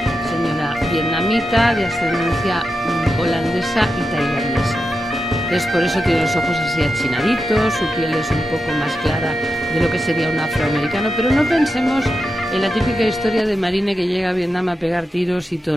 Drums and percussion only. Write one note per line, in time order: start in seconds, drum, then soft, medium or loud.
0.06 concert bass drum medium
0.06 snare loud
0.25 snare medium
0.44 snare medium
0.82 concert bass drum medium
0.82 snare medium
1.20 snare medium
1.38 snare medium
1.57 concert bass drum medium
1.57 snare medium
1.94 snare soft
2.13 snare medium
2.32 concert bass drum medium
2.32 snare loud
2.69 snare soft
2.88 snare medium
3.06 concert bass drum medium
3.06 snare loud
3.26 snare medium
3.44 snare medium
3.81 concert bass drum medium
3.81 snare loud
4.00 snare medium
4.19 snare medium
4.38 snare medium
4.57 concert bass drum medium
4.57 snare loud
4.94 snare soft
5.13 snare medium
5.31 concert bass drum medium
5.31 snare medium
5.69 snare soft
5.87 snare medium
6.06 concert bass drum medium
6.06 snare medium
6.25 snare medium
6.43 snare medium
6.81 concert bass drum medium
6.81 snare medium
7.00 snare medium
7.19 snare medium
7.38 snare medium
7.56 concert bass drum medium
7.56 snare medium
7.94 snare soft
8.12 snare medium
8.30 concert bass drum medium
8.30 snare medium
8.68 snare soft
8.87 snare medium
9.06 concert bass drum medium
9.06 snare medium
9.24 snare medium
9.43 snare medium
9.62 snare medium
9.80 concert bass drum medium
9.80 snare medium
9.99 snare medium
10.18 snare medium
10.37 snare medium
10.55 concert bass drum medium
10.55 snare medium
10.93 snare medium
11.30 concert bass drum medium
11.30 snare loud
11.67 snare soft
11.87 snare medium
12.06 concert bass drum medium
12.06 snare loud
12.43 snare soft
12.62 snare medium
12.81 concert bass drum medium
12.81 snare loud
13.37 snare medium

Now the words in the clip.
señora vietnamita de ascendencia mm, holandesa y tailandesa. Entonces por eso tiene los ojos así achinaditos, su piel es un poco más clara de lo que sería un afroamericano, pero no pensemos en la típica historia de Marine que llega a Vietnam a pegar tiros y todo